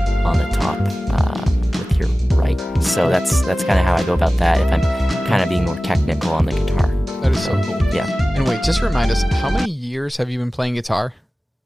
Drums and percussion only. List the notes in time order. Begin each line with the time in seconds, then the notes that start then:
0.06 closed hi-hat, tambourine
0.34 kick, closed hi-hat, tambourine
0.51 closed hi-hat
0.61 snare, clap, closed hi-hat, tambourine
0.90 open hi-hat, tambourine
1.07 closed hi-hat
1.18 kick, closed hi-hat, tambourine
1.35 snare
1.46 kick, closed hi-hat, tambourine
1.63 closed hi-hat
1.74 snare, clap, closed hi-hat, tambourine
1.91 kick
2.02 open hi-hat
2.19 closed hi-hat
2.30 kick, closed hi-hat, tambourine
2.58 closed hi-hat, tambourine
2.75 kick, closed hi-hat
2.86 snare, clap, closed hi-hat, tambourine
3.14 open hi-hat, tambourine
3.31 kick, closed hi-hat
3.42 closed hi-hat, tambourine
3.59 snare
3.70 kick, closed hi-hat, tambourine
3.87 closed hi-hat
3.98 snare, clap, closed hi-hat, tambourine
4.27 open hi-hat
4.44 closed hi-hat
4.55 closed hi-hat, tambourine
4.83 kick, closed hi-hat, tambourine
5.00 closed hi-hat
5.10 snare, clap, closed hi-hat, tambourine
5.39 open hi-hat, tambourine
5.56 closed hi-hat
5.67 closed hi-hat, tambourine
5.84 snare
5.95 kick, closed hi-hat, tambourine
6.12 closed hi-hat
6.22 snare, clap, closed hi-hat, tambourine
6.40 kick
6.51 open hi-hat
6.68 closed hi-hat
6.79 kick, closed hi-hat, tambourine
7.07 closed hi-hat, tambourine
7.24 kick, closed hi-hat
7.34 snare, clap, closed hi-hat, tambourine
7.63 open hi-hat, tambourine
7.80 kick, closed hi-hat
7.91 closed hi-hat, tambourine
8.08 snare
8.19 kick, closed hi-hat, tambourine
8.36 closed hi-hat
8.47 snare, clap, closed hi-hat, tambourine
8.75 open hi-hat
8.92 closed hi-hat
9.03 closed hi-hat, tambourine
9.31 kick, closed hi-hat, tambourine
9.48 closed hi-hat
9.59 snare, clap, closed hi-hat, tambourine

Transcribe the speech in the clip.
on the top uh, with your right. So that's that's kind of how I go about that. If I'm kind of being more technical on the guitar. That is so, cool. yeah. And wait, just remind us, how many years have you been playing guitar?